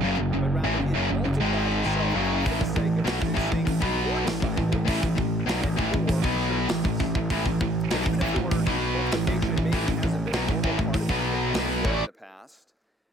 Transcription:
<<
  \new Staff \with { instrumentName = "Lead electric guitar" } { \time 4/4 \key a \lydian \tempo 4 = 99 r1 | r1 | r1 | r1 |
r2. r8 d''8 | }
  \new Staff \with { instrumentName = "Lead electric guitar" } { \time 4/4 \key a \lydian r1 | r1 | r1 | r1 |
r2. r8 fis'8 | }
  \new Staff \with { instrumentName = "Distorted electric guitar" } { \clef bass \time 4/4 \key a \lydian <fis, cis>16 <fis, cis>16 <fis, cis>8 <a, e>16 <fis, cis>16 <fis, cis>16 <fis, cis>16 <fis, cis>16 <gis, dis gis>8. <gis, dis gis>8 <fis, cis fis>8 | <a, e>16 <a, e>16 <a, e>8 <b, fis>16 <a, e>16 <a, e>16 <a, e>16 <a, e>16 <b, fis b>8. <a, e>16 <a, e>16 <a, e>16 <a, e>16 | <a, e>16 <a, e>16 <a, e>8 <b, fis>16 <a, e>16 <a, e>16 <a, e>16 <a, e>16 <b, fis b>8. <a, e>16 <a, e>16 <a, e>16 <a, e>16 | <a, e>16 <a, e>16 <a, e>8 <b, fis>16 <a, e>16 <a, e>16 <a, e>16 <a, e>16 <b, fis b>8. <a, e>16 <a, e>16 <a, e>16 <a, e>16 |
<a, e>16 <a, e>16 <a, e>8 <b, fis>16 <a, e>16 <a, e>16 <a, e>16 <a, e>16 <b, fis b>8. <b, fis b>8 <a, e a>8 | }
  \new Staff \with { instrumentName = "Distorted electric guitar" } { \clef bass \time 4/4 \key a \lydian <fis, cis>16 <fis, cis>16 <fis, cis>8 <a, e>16 <fis, cis>16 <fis, cis>16 <fis, cis>16 <fis, cis>16 <gis, dis gis>8. <gis, dis gis>8 <fis, cis fis>8 | <a, e>16 <a, e>16 <a, e>8 <b, fis>16 <a, e>16 <a, e>16 <a, e>16 <a, e>16 <b, fis b>8. <a, e>16 <a, e>16 <a, e>16 <a, e>16 | <a, e>16 <a, e>16 <a, e>8 <b, fis>16 <a, e>16 <a, e>16 <a, e>16 <a, e>16 <b, fis b>8. <a, e>16 <a, e>16 <a, e>16 <a, e>16 | <a, e>16 <a, e>16 <a, e>8 <b, fis>16 <a, e>16 <a, e>16 <a, e>16 <a, e>16 <b, fis b>8. <a, e>16 <a, e>16 <a, e>16 <a, e>16 |
<a, e>16 <a, e>16 <a, e>8 <b, fis>16 <a, e>16 <a, e>16 <a, e>16 <a, e>16 <b, fis b>8. <b, fis b>8 <a, e a>8 | }
  \new Staff \with { instrumentName = "Picked electric bass" } { \clef bass \time 4/4 \key a \lydian fis,,16 fis,,16 fis,,8 a,,16 fis,,16 fis,,16 fis,,16 fis,,16 gis,,8. gis,,8 fis,,8 | a,,16 a,,16 a,,8 b,,16 a,,16 a,,16 a,,16 a,,16 b,,8. a,,16 a,,16 a,,16 a,,16 | a,,16 a,,16 a,,8 b,,16 a,,16 a,,16 a,,16 a,,16 b,,8. a,,16 a,,16 a,,16 a,,16 | a,,16 a,,16 a,,8 b,,16 a,,16 a,,16 a,,16 a,,16 b,,8. a,,16 a,,16 a,,16 a,,16 |
a,,16 a,,16 a,,8 b,,16 a,,16 a,,16 a,,16 a,,16 b,,8. b,,8 a,,8 | }
  \new DrumStaff \with { instrumentName = "Drums" } \drummode { \time 4/4 r4 r4 r4 r4 | <hho bd>16 bd16 bd8 <hho sn>16 bd16 bd16 bd16 <hho bd>16 bd8. <hho sn>16 bd16 bd16 bd16 | <hho bd>16 bd16 bd8 <hho sn>16 bd16 bd16 bd16 <hho bd>16 bd8. <hho sn>16 bd16 bd16 bd16 | <hho bd>16 bd16 bd8 <hho sn>16 bd16 bd16 bd16 <hho bd>16 bd8. <hho sn>16 bd16 bd16 bd16 |
<hho bd>16 bd16 bd8 <hho sn>16 bd16 bd16 bd16 <hho bd>16 bd8. <hho sn>8 bd8 | }
>>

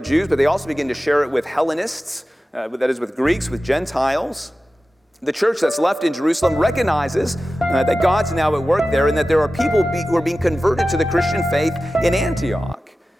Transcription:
<<
  \new Staff \with { instrumentName = "Steel pan" } { \time 4/4 \key f \major \tempo 4 = 75 r1 | r2. d''4 | e''4 r8 f''8 e''4 e''4 | f''4 r8 g''8 f''4 e''4 | }
  \new Staff \with { instrumentName = "Picked electric bass" } { \clef bass \time 4/4 \key f \major f,,1 | bes,,1 | f,,8 f,,8 f,,8 f,8 f,,8 f,,8 d,8 f,,8 | f,,4 f,,8 f,,8 f,,4 bes,,8 c,8 | }
>>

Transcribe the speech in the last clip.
Jews, but they also begin to share it with Hellenists, uh, that is, with Greeks, with Gentiles. The church that's left in Jerusalem recognizes uh, that God's now at work there and that there are people be, who are being converted to the Christian faith in Antioch.